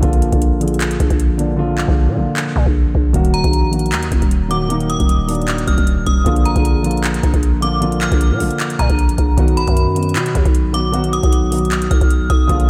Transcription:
0.01 A#1 D3 F3 A#3 F4, kick, closed hi-hat
0.13 closed hi-hat
0.22 closed hi-hat
0.31 A#1 D3 F3 A#3 F4, kick, closed hi-hat
0.42 closed hi-hat
0.60 D3 F3 A#3 G#4, closed hi-hat
0.68 closed hi-hat
0.74 closed hi-hat
0.81 clap, closed hi-hat
0.91 closed hi-hat
1.00 A#1, kick, closed hi-hat
1.10 A#1, kick, closed hi-hat
1.20 closed hi-hat
1.37 D3 F3 A#3 D4, closed hi-hat
1.56 D3 F3 A#3 F4
1.78 clap
1.88 A#1, kick
2.08 A#2
2.15 A#1 D3 F3 A#3 F4
2.36 clap
2.56 A#2, kick
2.66 A#1, kick
2.95 A#1, kick
3.13 D#1 D#3 F#3 A#3 F#4, kick, closed hi-hat
3.25 closed hi-hat
3.34 A#5, closed hi-hat
3.43 A#1 D#3 F#3 A#3 F#4, kick, closed hi-hat
3.53 closed hi-hat
3.71 D#3 F#3 A#3 F#4, closed hi-hat
3.79 closed hi-hat
3.86 closed hi-hat
3.92 D#2, clap, closed hi-hat
4.03 closed hi-hat
4.12 F#1, kick, closed hi-hat
4.22 D#1, kick, closed hi-hat
4.31 closed hi-hat
4.48 D#3 F#3 A#3 F#4 D6, closed hi-hat
4.69 D#3 F#3 A#3 D#4, closed hi-hat
4.80 closed hi-hat
4.90 D#6, closed hi-hat
5.00 D#1, kick, closed hi-hat
5.09 closed hi-hat
5.27 D#3 F#3 A#3 D4, closed hi-hat, open hi-hat
5.35 closed hi-hat
5.42 closed hi-hat
5.48 clap, closed hi-hat
5.58 closed hi-hat
5.67 D#1 F6, kick, closed hi-hat
5.78 D#1, kick, closed hi-hat
5.87 closed hi-hat
6.06 D#1 D#6, kick, closed hi-hat
6.24 A#1 D3 F3 A#3 F4, kick, closed hi-hat
6.36 closed hi-hat
6.45 A#5, closed hi-hat
6.54 A#1 D3 F3 A#3 G#4, kick, closed hi-hat
6.65 closed hi-hat
6.83 D3 F3 A#3 F4, closed hi-hat
6.91 closed hi-hat
6.97 closed hi-hat
7.04 clap, closed hi-hat
7.14 closed hi-hat
7.23 A#1, kick, closed hi-hat
7.34 A#1, kick, closed hi-hat
7.43 closed hi-hat
7.61 D3 F3 A#3 F4 D6, closed hi-hat
7.80 D3 F3 A#3 F4, closed hi-hat
7.92 closed hi-hat
8.01 F6, clap, closed hi-hat
8.12 A#1, kick, closed hi-hat
8.21 closed hi-hat
8.31 A#2
8.38 A#1 D3 F3 A#3 F4, closed hi-hat, open hi-hat
8.51 closed hi-hat
8.60 clap, closed hi-hat
8.70 closed hi-hat
8.79 A#2 A#5, kick, closed hi-hat
8.90 A#1, kick, closed hi-hat
8.99 closed hi-hat
9.09 closed hi-hat
9.18 A#1, kick, closed hi-hat
9.37 B1 D#3 F#3 B3 F#4, kick, closed hi-hat
9.48 closed hi-hat
9.57 B5, closed hi-hat
9.66 F#2 D#3 F#3 B3 F#4, kick, closed hi-hat
9.77 closed hi-hat
9.95 D#3 F#3 B3 F#4, closed hi-hat
10.03 closed hi-hat
10.09 closed hi-hat
10.16 B2, clap, closed hi-hat
10.26 closed hi-hat
10.35 D#2, kick, closed hi-hat
10.45 B1, kick, closed hi-hat
10.55 closed hi-hat
10.72 D#3 F#3 B3 F#4 D6, closed hi-hat
10.92 D#3 F#3 B3 F#4, closed hi-hat
11.04 closed hi-hat
11.13 D#6, closed hi-hat
11.23 B1, kick, closed hi-hat
11.32 closed hi-hat
11.51 D#3 F#3 B3 F#4, closed hi-hat, open hi-hat
11.59 closed hi-hat
11.65 closed hi-hat
11.71 clap, closed hi-hat
11.82 closed hi-hat
11.91 B1 F6, kick, closed hi-hat
12.01 B1, kick, closed hi-hat
12.10 closed hi-hat
12.30 B1 D#6, kick, closed hi-hat
12.47 A#1 D3 F3 A#3 F4, kick, closed hi-hat
12.60 closed hi-hat

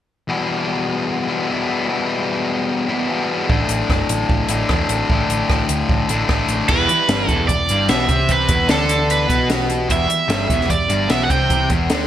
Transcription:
0.28 E2 B2 E3 G3 B3 E4
1.28 E2 B2 E3 G3 B3 E4
1.47 E2 B2 E3 G3 B3 E4
1.89 E2 B2 E3 G3 B3 E4
2.88 E2 B2 E3 G3 B3 E4
3.09 E2 B2 E3 G3 B3 E4
3.49 A1 A2 D3 A3 D4 E4, kick
3.68 A1, closed hi-hat
3.89 G1, kick, cross-stick
4.09 A1, closed hi-hat
4.29 A1, kick
4.49 A1 A2 D3 A3 D4 E4, closed hi-hat
4.69 E2 A2 D3 A3 D4 E4, kick, cross-stick
4.88 A1, closed hi-hat
5.09 A1 A2 D3 A3 D4 E4, kick
5.29 A1, closed hi-hat
5.49 A1, kick, cross-stick
5.69 D2, closed hi-hat
5.89 A1, kick
6.09 A1 A2 D3 A3 D4 E4, closed hi-hat
6.28 A1 A2 D3 A3 D4 E4, kick, cross-stick
6.48 A1, closed hi-hat
6.68 E1 E2 E3 G3 B3 E4 B4, kick, crash
6.89 muted distorted electric guitar stroke, muted picked electric bass stroke, closed hi-hat
7.08 G1 G2 G3, snare, closed hi-hat
7.28 E1 E2 E3 G3 B3 E4 A4, kick, closed hi-hat
7.48 E1 E2 D5, kick, closed hi-hat
7.69 G1 G2 G3, closed hi-hat
7.87 B1 B2 E3 G3 B3 E4 E5, snare, closed hi-hat
8.08 C2 C3 C4, kick, closed hi-hat
8.28 E3 G3 B3 E4 B4, kick, closed hi-hat
8.48 E1 E2 E3, kick, closed hi-hat
8.67 D2 D3 D4 A4, snare, closed hi-hat
8.88 E3 G3 B3 E4, closed hi-hat
9.10 B4, closed hi-hat
9.28 B1 B2 B3, kick, closed hi-hat
9.48 E3 G3 B3 E4, snare, closed hi-hat
9.70 closed hi-hat
9.88 E1 E2 E3 G3 B3 E4, kick, closed hi-hat
9.92 E5
10.08 muted distorted electric guitar stroke, muted picked electric bass stroke, closed hi-hat
10.28 G1 G2 G3, snare, closed hi-hat
10.48 E1 E2 E3 G3 B3 E4, kick, closed hi-hat
10.52 E3
10.61 snare
10.69 E1 E2 D5, kick, closed hi-hat
10.89 G1 G2 G3, closed hi-hat
11.08 B1 B2 E3 G3 B3 E5, snare, closed hi-hat
11.13 E4
11.25 F#5
11.29 C2 C3 C4 G5, kick, closed hi-hat
11.49 E3 G3 B3 E4, kick, closed hi-hat
11.70 E1 E2 E3, kick, closed hi-hat
11.90 D2 D3 D4, snare, closed hi-hat

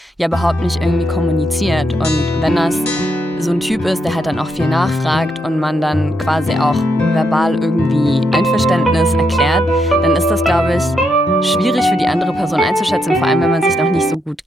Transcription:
0.32 E2 G4
0.58 B3
0.84 E3 F#4
1.65 B2
1.92 A3
2.05 B3
2.18 E4
2.45 D3 F#3 B3 D4 F#4
2.73 A3
2.86 B3
2.98 F#3 F#4
3.79 D3
4.07 B3
4.32 D4
4.59 C3 G4
4.86 C4
5.12 E3 G4
5.92 G2
6.20 C4
6.46 C3 E3 A3 E4 A4
6.73 A3
6.99 E3 C5
7.78 C3
8.06 A3
8.33 E4 C5
8.58 C3 A4
8.85 E2 B4
9.13 E3
9.32 C5
9.39 B3 B4
9.67 E4
9.91 G4 D5
10.21 E4
10.46 B2 E5
10.73 C3
10.98 D3 D5
11.27 F#3
11.53 B3
11.78 D4 F#5
12.07 F#4
12.34 D4
12.58 B3 A4
12.88 D4
13.10 G4
13.15 C3
13.41 E3
13.63 G4
13.69 C4
13.95 D4

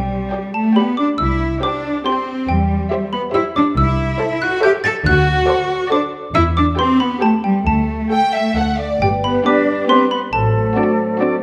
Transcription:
Already playing: B1 G3 G5
0.33 G4 D5 G5
0.54 A3 A5
0.76 B3 G4 D5 G5 B5
0.97 D4 D6
1.18 C2 E4 E6
1.63 D4 G4 C5 G5 D6
2.05 C4 G4 C5 G5 C6
2.48 E2 G3 G5
2.91 G4 C5 E5
3.13 B3 B5
3.33 E4 G4 C5 E5 E6
3.56 D4 D6
3.76 C2 E4 E6
4.19 A4 C5 E5
4.41 F#4 F#6
4.63 G4 A4 C5 E5 G6
4.84 A4 A6
5.05 D2 F#4 F#6
5.48 A4 C5 D5
5.90 D4 A4 C5 D5 D6
6.34 E2 E4 E6
6.56 D4 D6
6.77 C4 G4 B4 G5 C6
6.99 B3 B5
7.21 A3 G4 B4 G5 A5
7.44 G3 G5
7.66 D2 A3 A5
8.11 A4 G5
8.33 E5
8.56 D2 A4 F#5
8.79 D5
9.02 G1 G3 G4 B4 G5
9.23 B3 B4 B5
9.45 B3 D4 G4 B4 D5 D6
9.89 B3 C4 D4 G4 B4 C5 C6
10.11 B3 B4 B5
10.32 A1 F#3 A3 A4 C5 A5
10.76 C4 D4 F#4 D5
11.19 C4 D4 F#4 D5

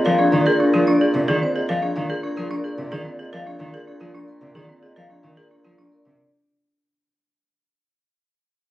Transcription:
Already playing: A#2
0.05 F3 A#4 F5
0.18 D4 G#4
0.32 D#3 D5
0.46 G#4 A#4
0.60 D4 G#4
0.73 F3 F4 A#4
0.87 D4 D5
1.01 G#4 A#4
1.14 C3 D5
1.28 D#3 G#4 D5
1.42 C4 C5
1.56 G#4 D#5
1.69 F3 A#4 F5
1.82 D4 G#4
1.96 D#3 D5
2.10 G#4 A#4
2.23 D4 G#4
2.37 F3 F4 A#4
2.51 D4 D5
2.64 G#4 A#4
2.78 C3 D5
2.92 D#3 G#4 D5
3.05 C4
3.19 G#4 D#5
3.33 F3 A#4 F5
3.47 D4 G#4
3.60 D#3 D5
3.74 G#4 A#4
3.87 D4 G#4
4.00 F3 F4 A#4
4.15 D4 D5
4.28 A#4
4.41 C3 D5
4.55 D#3 G#4 D5
4.69 C4
4.83 G#4 D#5
4.96 F3 A#4 F5
5.10 D4 G#4
5.23 D#3 D5
5.37 G#4 A#4
5.51 D4 G#4
5.65 F3 F4
5.78 D4 D5
5.92 A#4
6.05 C3 D5

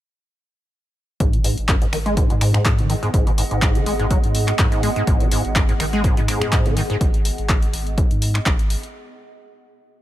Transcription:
1.20 G#1 G#2 B3, kick, closed hi-hat
1.33 B2, closed hi-hat
1.44 G#2, open hi-hat
1.53 G#4
1.58 G#1, closed hi-hat
1.63 D#5
1.69 F#2, kick, clap, closed hi-hat
1.82 G#2, closed hi-hat
1.91 G#1 D#3 F#5, finger snap, open hi-hat
2.06 G#3, closed hi-hat
2.17 G#2, kick, closed hi-hat
2.30 G#2 B2, closed hi-hat
2.41 G#2, finger snap, open hi-hat
2.54 G#2, finger snap, closed hi-hat
2.65 G#2, kick, clap, closed hi-hat
2.78 D#3, closed hi-hat
2.89 D#3, open hi-hat
3.03 G#2, closed hi-hat
3.14 G#1 G#2, kick, closed hi-hat
3.27 B2, closed hi-hat
3.38 G#2, open hi-hat
3.51 G#1 G#2, closed hi-hat
3.62 G#2, kick, clap, closed hi-hat
3.75 D#3, closed hi-hat
3.86 G#1 G#3, open hi-hat
3.99 G#2, closed hi-hat
4.11 F#3, kick, closed hi-hat
4.24 G#2, closed hi-hat
4.35 open hi-hat
4.48 finger snap, clap, closed hi-hat
4.59 F#2 G#2, kick, clap, closed hi-hat
4.72 G#2, closed hi-hat
4.83 G#3, open hi-hat
4.96 G#2, closed hi-hat
5.07 G#1 G#2, kick, closed hi-hat
5.20 B2, closed hi-hat
5.32 G#2, open hi-hat
5.45 G#1, closed hi-hat
5.56 F#2, kick, clap, closed hi-hat
5.69 G#2, closed hi-hat
5.80 G#1 D#3, finger snap, open hi-hat
5.93 G#3, closed hi-hat
6.04 G#2, kick, closed hi-hat
6.17 G#2 B2, closed hi-hat
6.28 G#2, finger snap, open hi-hat
6.41 G#2, finger snap, closed hi-hat
6.52 G#2, kick, clap, closed hi-hat
6.66 D#3, closed hi-hat
6.77 D#3, open hi-hat
6.90 G#2, closed hi-hat
7.01 G#1, kick, closed hi-hat
7.14 closed hi-hat
7.25 open hi-hat
7.38 G#1, closed hi-hat
7.49 kick, clap, closed hi-hat
7.62 closed hi-hat
7.73 G#1, open hi-hat
7.87 closed hi-hat
7.98 kick, closed hi-hat
8.11 G#2, closed hi-hat
8.22 open hi-hat
8.35 finger snap, clap, closed hi-hat
8.46 G#1, kick, clap, closed hi-hat
8.59 closed hi-hat
8.70 open hi-hat
8.83 closed hi-hat

